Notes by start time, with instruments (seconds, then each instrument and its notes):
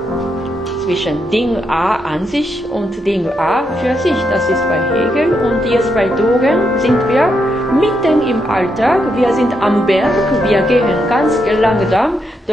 Already playing: grand piano C2 A#3 C4 E4, clarinet G4
0.08 grand piano F2 A3 C4 F4, clarinet G4
1.02 clarinet F4
2.36 clarinet F4
3.24 clarinet D5
3.47 clarinet A#4
3.66 grand piano F2, clarinet C5
4.10 grand piano A3 F4
4.51 grand piano C4 F4
4.90 grand piano A3 F4, clarinet A#4
5.10 clarinet G4
5.29 grand piano C3, clarinet A4
5.50 clarinet C5
5.69 grand piano A3 F4, clarinet A#4
6.11 grand piano C4 F4
6.48 grand piano A3 F4, clarinet C5
6.88 grand piano C2, clarinet A4
7.28 grand piano C4 G4, clarinet G4
7.68 grand piano E4 G4
8.09 grand piano C4 G4
8.48 grand piano G2
8.87 grand piano C4 G4
9.25 grand piano E4 G4
9.64 grand piano C4 G4
10.02 grand piano D2, clarinet D5
10.41 grand piano A3 F4, clarinet C5
10.81 grand piano D4 F4, clarinet A#4
11.22 grand piano A3 F4, clarinet A4
11.63 grand piano A#1, clarinet A#4